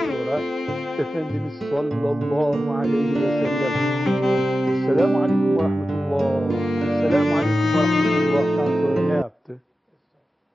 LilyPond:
<<
  \new Staff \with { instrumentName = "Cello" } { \time 3/4 \key bes \major \tempo 4 = 98 c'2~ c'8 r8 | r4. bes4 d'8~ | d'8 c'16 c'4 r4 r16 | r4. bes4 d'8 |
ees'2 r4 | }
  \new Staff \with { instrumentName = "Steel-string acoustic guitar" } { \clef bass \time 3/4 \key bes \major << { r8 f'8 c'4. a8 | r4 bes8 f'8 d'4 | r4 c'8 g'8 d'4 | r4 bes8 f'8 d'4 |
r4 a8 ees'8 c'4 | } \\ { d,4 d4 a,4 | bes,8 d2 d8 | c8 g2 g8 | g,8 d2 d8 |
a,8 f2 f8 | } >> }
>>